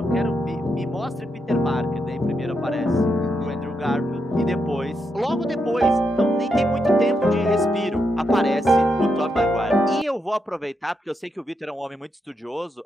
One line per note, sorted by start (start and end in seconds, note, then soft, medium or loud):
0.00 1.47 F2 soft
0.00 0.62 C3 soft
0.07 1.49 D#3 soft
0.07 1.49 A#3 medium
0.63 1.48 C3 soft
0.63 1.50 D3 soft
0.63 1.51 F3 soft
1.49 2.84 F2 soft
1.49 2.18 C3 soft
1.49 2.91 D#3 soft
1.49 2.92 A#3 medium
2.20 2.91 C3 soft
2.20 2.91 D3 soft
2.20 2.92 F3 soft
2.45 2.62 F4 soft
2.56 2.77 D#4 soft
2.67 2.85 D4 soft
2.78 2.97 C4 soft
2.86 4.30 F2 medium
2.86 4.33 A#2 soft
2.93 4.35 D3 soft
2.93 4.36 A3 medium
3.84 4.33 C3 soft
3.84 4.34 F3 soft
3.84 4.35 A#3 soft
4.31 5.79 F2 soft
4.31 5.80 D#3 soft
4.31 5.81 G3 soft
4.36 5.28 A#3 soft
5.29 5.80 F3 soft
5.29 5.81 A#3 soft
5.29 5.34 C4 soft
5.45 5.66 D4 soft
5.57 5.75 D#4 soft
5.69 5.87 F4 soft
5.81 6.12 A#1 medium
5.81 6.50 C5 medium
5.81 6.50 D5 medium
5.81 6.49 G5 medium
6.18 6.41 G3 soft
6.18 6.41 A#3 soft
6.18 6.41 C4 soft
6.18 6.42 D4 medium
6.51 6.84 F1 medium
6.51 6.85 F5 medium
6.55 7.20 C5 medium
6.55 6.84 D5 medium
6.85 7.12 G3 soft
6.85 7.12 A#3 soft
6.85 7.21 F4 soft
6.85 7.21 G4 soft
6.85 7.19 D5 medium
6.89 7.12 C4 soft
6.89 7.12 D4 medium
7.22 7.54 F2 medium
7.22 7.54 F3 medium
7.22 7.57 D#4 soft
7.22 7.47 G#4 medium
7.22 7.27 C5 medium
7.46 7.57 G4 soft
7.46 7.92 G#4 medium
7.46 7.91 D#5 medium
7.58 7.82 G#3 medium
7.58 7.82 D#4 soft
7.58 7.82 F4 soft
7.58 7.82 G4 medium
7.94 8.25 A#1 medium
8.29 8.53 G#3 medium
8.29 8.53 A#3 soft
8.29 8.53 C4 soft
8.29 8.53 D4 soft
8.29 8.53 G4 medium
8.65 8.96 D#2 medium
8.65 9.33 A#4 medium
8.65 9.33 C5 medium
8.65 9.39 G5 loud
8.99 9.24 G3 medium
8.99 9.24 C4 soft
8.99 9.24 D#4 soft
8.99 9.24 F4 medium
9.36 9.67 A#1 medium
9.36 9.67 A#2 medium
9.36 10.02 A#4 medium
9.36 10.02 C5 medium
9.36 9.73 F5 medium
9.70 9.96 G3 medium
9.70 9.96 C4 soft
9.70 9.96 D#4 soft
9.70 10.02 F4 medium
9.70 10.02 G4 medium
9.70 10.02 D5 medium